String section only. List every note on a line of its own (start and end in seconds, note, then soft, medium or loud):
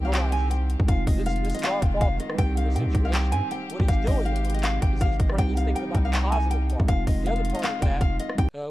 0.00 0.87 D#3 medium
0.00 0.87 C4 medium
0.00 0.87 G4 medium
0.88 3.85 D#3 medium
0.88 2.37 G#3 medium
0.88 2.37 F4 medium
2.39 3.87 C4 medium
2.39 5.35 G4 loud
3.89 6.86 C3 medium
3.89 5.37 G#3 medium
5.39 6.87 G3 medium
5.39 6.87 D#4 medium
6.89 8.37 D#3 medium
6.89 8.37 G#3 medium
6.89 8.37 F4 medium
8.38 8.49 C3 medium
8.38 8.49 G3 medium
8.38 8.49 D#4 medium